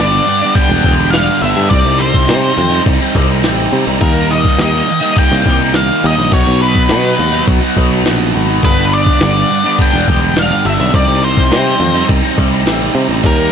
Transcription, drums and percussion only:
0.55 kick loud
0.55 crash medium
0.84 kick medium
1.13 snare loud
1.13 crash medium
1.70 kick loud
1.70 crash medium
2.14 kick medium
2.28 snare loud
2.28 crash medium
2.86 kick loud
2.86 crash medium
3.15 kick medium
3.43 snare loud
3.43 crash medium
4.00 kick loud
4.00 crash medium
4.45 kick medium
4.59 snare loud
4.59 crash medium
5.16 kick loud
5.16 crash medium
5.46 kick medium
5.74 snare loud
5.74 crash medium
6.31 kick loud
6.31 crash medium
6.75 kick medium
6.89 snare loud
6.89 crash medium
7.47 kick loud
7.47 crash medium
7.77 kick medium
8.05 snare loud
8.05 crash medium
8.63 kick loud
8.63 crash medium
9.06 kick medium
9.20 snare loud
9.20 crash medium
9.78 kick loud
9.78 crash medium
10.08 kick medium
10.36 snare loud
10.36 crash medium
10.94 kick loud
10.94 crash medium
11.37 kick medium
11.52 snare loud
11.52 crash medium
12.09 kick loud
12.09 crash medium
12.38 kick medium
12.67 snare loud
12.67 crash medium
13.24 kick loud
13.24 crash medium

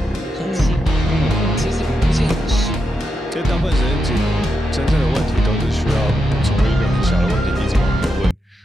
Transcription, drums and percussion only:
0.15 ride loud
0.59 kick medium
0.59 ride medium
0.86 kick loud
0.86 crash medium
1.31 ride medium
1.58 ride loud
1.82 snare soft
2.02 kick loud
2.02 ride medium
2.29 snare loud
2.29 ride loud
2.51 kick loud
2.74 ride medium
3.00 ride loud
3.45 kick loud
3.45 ride medium
3.72 kick loud
3.72 ride loud
4.17 ride medium
4.44 ride loud
4.88 kick loud
4.88 ride medium
5.15 snare loud
5.15 ride loud
5.38 kick loud
5.60 ride medium
5.89 snare medium
6.09 high tom medium
6.32 mid tom medium
6.45 floor tom medium
6.59 kick loud
6.59 ride medium
7.03 kick loud
7.03 ride medium
7.30 ride loud
7.54 snare soft
7.75 kick loud
7.75 ride medium
8.02 snare loud
8.02 ride loud
8.24 kick loud

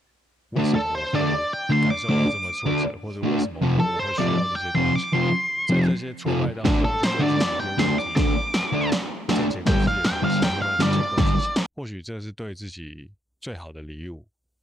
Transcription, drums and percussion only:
6.65 kick loud
6.65 snare loud
6.65 open hi-hat soft
7.03 snare loud
7.03 open hi-hat medium
7.41 snare loud
7.41 open hi-hat medium
7.79 snare loud
7.79 open hi-hat medium
8.16 kick medium
8.16 snare loud
8.16 open hi-hat medium
8.54 snare loud
8.54 open hi-hat medium
8.92 snare loud
8.92 open hi-hat medium
9.29 snare loud
9.29 open hi-hat medium
9.66 kick medium
9.66 snare loud
9.66 open hi-hat medium
10.04 snare loud
10.04 open hi-hat medium
10.42 snare loud
10.42 open hi-hat medium
10.80 snare loud
10.80 open hi-hat medium
11.18 kick loud
11.18 snare medium
11.18 open hi-hat medium
11.56 snare loud
11.56 open hi-hat medium

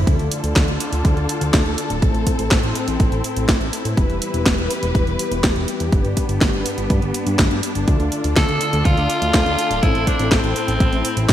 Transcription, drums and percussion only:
0.07 kick loud
0.07 closed hi-hat medium
0.19 closed hi-hat soft
0.32 closed hi-hat loud
0.44 closed hi-hat medium
0.56 kick loud
0.56 snare loud
0.56 clap medium
0.56 closed hi-hat medium
0.68 closed hi-hat soft
0.80 closed hi-hat loud
0.93 closed hi-hat soft
1.05 kick loud
1.05 closed hi-hat medium
1.17 closed hi-hat soft
1.29 closed hi-hat medium
1.41 closed hi-hat medium
1.54 kick loud
1.54 snare loud
1.54 clap medium
1.54 closed hi-hat medium
1.66 closed hi-hat soft
1.78 closed hi-hat medium
1.90 closed hi-hat medium
2.02 kick loud
2.02 closed hi-hat medium
2.14 closed hi-hat soft
2.27 kick medium
2.27 closed hi-hat medium
2.39 closed hi-hat medium
2.51 kick loud
2.51 snare loud
2.51 clap medium
2.51 closed hi-hat medium
2.63 closed hi-hat soft
2.75 closed hi-hat medium
2.88 closed hi-hat medium
3.00 kick loud
3.00 closed hi-hat medium
3.12 closed hi-hat soft
3.24 closed hi-hat loud
3.36 closed hi-hat medium
3.49 kick loud
3.49 snare loud
3.49 clap medium
3.49 closed hi-hat medium
3.61 closed hi-hat soft
3.73 closed hi-hat medium
3.85 closed hi-hat medium
3.97 kick loud
3.97 closed hi-hat soft
4.10 closed hi-hat soft
4.22 closed hi-hat medium
4.34 closed hi-hat soft
4.46 kick loud
4.46 snare loud
4.46 clap medium
4.46 closed hi-hat soft
4.58 closed hi-hat soft
4.70 closed hi-hat medium
4.83 closed hi-hat soft
4.95 kick loud
4.95 closed hi-hat soft
5.07 closed hi-hat soft
5.19 closed hi-hat medium
5.32 closed hi-hat soft
5.44 kick loud
5.44 snare loud
5.44 clap medium
5.44 closed hi-hat soft
5.56 closed hi-hat soft
5.68 closed hi-hat medium
5.80 closed hi-hat medium
5.92 kick loud
5.92 closed hi-hat soft
6.05 closed hi-hat soft
6.17 kick medium
6.17 closed hi-hat medium
6.29 closed hi-hat soft
6.41 kick loud
6.41 snare loud
6.41 clap medium
6.41 closed hi-hat medium
6.53 closed hi-hat soft
6.66 closed hi-hat medium
6.78 closed hi-hat soft
6.90 kick loud
6.90 closed hi-hat medium
7.02 closed hi-hat soft
7.14 closed hi-hat medium
7.27 closed hi-hat soft
7.39 kick loud
7.39 snare loud
7.39 clap medium
7.39 closed hi-hat soft
7.51 closed hi-hat soft
7.63 closed hi-hat medium
7.75 closed hi-hat soft
7.88 kick loud
7.88 closed hi-hat soft
8.00 closed hi-hat soft
8.12 closed hi-hat medium
8.24 closed hi-hat soft
8.36 kick loud
8.36 snare loud
8.36 clap medium
8.36 closed hi-hat soft
8.49 closed hi-hat soft
8.61 closed hi-hat medium
8.73 closed hi-hat soft
8.85 kick loud
8.85 closed hi-hat soft
8.97 closed hi-hat soft
9.10 closed hi-hat medium
9.22 closed hi-hat soft
9.34 kick loud
9.34 snare loud
9.34 clap medium
9.34 closed hi-hat soft
9.46 closed hi-hat soft
9.59 closed hi-hat medium
9.71 closed hi-hat soft
9.83 kick loud
9.83 closed hi-hat soft
9.95 closed hi-hat soft
10.07 kick medium
10.07 closed hi-hat medium
10.19 closed hi-hat medium
10.32 kick loud
10.32 snare loud
10.32 clap medium
10.32 closed hi-hat medium
10.44 closed hi-hat soft
10.56 closed hi-hat medium
10.68 closed hi-hat soft
10.80 kick loud
10.80 closed hi-hat medium
10.93 closed hi-hat soft
11.05 closed hi-hat medium
11.17 closed hi-hat medium
11.29 kick loud
11.29 snare loud
11.29 clap medium
11.29 closed hi-hat soft

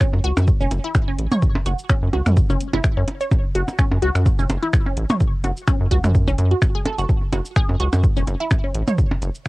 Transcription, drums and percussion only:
0.01 finger snap medium
0.01 kick loud
0.01 shaker medium
0.14 percussion blips soft
0.24 closed hi-hat medium
0.37 finger snap medium
0.37 percussion blips medium
0.37 shaker soft
0.48 kick loud
0.48 shaker medium
0.61 shaker soft
0.71 closed hi-hat loud
0.71 percussion blips soft
0.71 shaker soft
0.84 closed hi-hat soft
0.95 finger snap medium
0.95 kick loud
0.95 percussion blips medium
0.95 shaker medium
1.19 closed hi-hat loud
1.32 closed hi-hat soft
1.32 mid tom loud
1.32 percussion blips soft
1.32 shaker soft
1.42 kick loud
1.42 shaker soft
1.55 percussion blips medium
1.66 closed hi-hat medium
1.66 shaker soft
1.79 shaker soft
1.90 finger snap loud
1.90 kick loud
1.90 percussion blips soft
1.90 shaker medium
2.13 closed hi-hat loud
2.13 percussion blips medium
2.26 finger snap medium
2.26 mid tom medium
2.26 shaker soft
2.37 kick loud
2.37 shaker medium
2.50 percussion blips soft
2.50 shaker soft
2.60 closed hi-hat loud
2.60 shaker soft
2.73 closed hi-hat soft
2.73 percussion blips medium
2.84 finger snap loud
2.84 kick loud
2.84 shaker medium
3.08 closed hi-hat loud
3.08 percussion blips soft
3.21 closed hi-hat soft
3.21 shaker soft
3.31 kick loud
3.31 percussion blips medium
3.31 shaker soft
3.55 closed hi-hat medium
3.55 shaker soft
3.68 percussion blips soft
3.68 shaker soft
3.79 finger snap loud
3.79 kick loud
3.79 shaker medium
3.92 percussion blips medium
4.02 closed hi-hat loud
4.15 finger snap medium
4.15 shaker soft
4.26 kick loud
4.26 percussion blips soft
4.26 shaker medium
4.39 shaker soft
4.49 closed hi-hat loud
4.49 percussion blips medium
4.49 shaker soft
4.62 closed hi-hat soft
4.73 finger snap loud
4.73 kick loud
4.73 shaker medium
4.86 percussion blips soft
4.97 closed hi-hat loud
5.10 closed hi-hat soft
5.10 mid tom loud
5.10 percussion blips medium
5.10 shaker soft
5.20 kick loud
5.20 shaker medium
5.44 closed hi-hat loud
5.44 percussion blips soft
5.44 shaker soft
5.57 shaker soft
5.67 finger snap medium
5.67 kick loud
5.67 percussion blips medium
5.67 shaker medium
5.91 kick medium
5.91 closed hi-hat medium
5.91 shaker soft
6.04 finger snap medium
6.04 mid tom medium
6.04 percussion blips soft
6.04 shaker soft
6.15 kick loud
6.15 shaker soft
6.28 percussion blips medium
6.28 shaker soft
6.38 closed hi-hat medium
6.38 shaker soft
6.51 closed hi-hat soft
6.62 finger snap medium
6.62 kick loud
6.62 percussion blips soft
6.62 shaker medium
6.86 closed hi-hat loud
6.86 percussion blips medium
6.99 closed hi-hat soft
6.99 shaker soft
7.09 kick loud
7.09 percussion blips soft
7.09 shaker soft
7.33 closed hi-hat medium
7.33 percussion blips medium
7.33 shaker soft
7.46 shaker soft
7.56 finger snap medium
7.56 kick loud
7.56 shaker medium
7.69 percussion blips soft
7.80 closed hi-hat medium
7.93 finger snap medium
7.93 percussion blips medium
7.93 shaker soft
8.04 kick loud
8.04 shaker soft
8.17 shaker soft
8.27 closed hi-hat medium
8.27 percussion blips soft
8.27 shaker soft
8.40 closed hi-hat soft
8.51 finger snap medium
8.51 kick loud
8.51 percussion blips medium
8.51 shaker medium
8.75 closed hi-hat loud
8.88 closed hi-hat soft
8.88 mid tom medium
8.88 percussion blips soft
8.88 shaker soft
8.98 kick loud
8.98 shaker soft
9.11 percussion blips medium
9.22 closed hi-hat medium
9.22 shaker soft
9.35 shaker soft

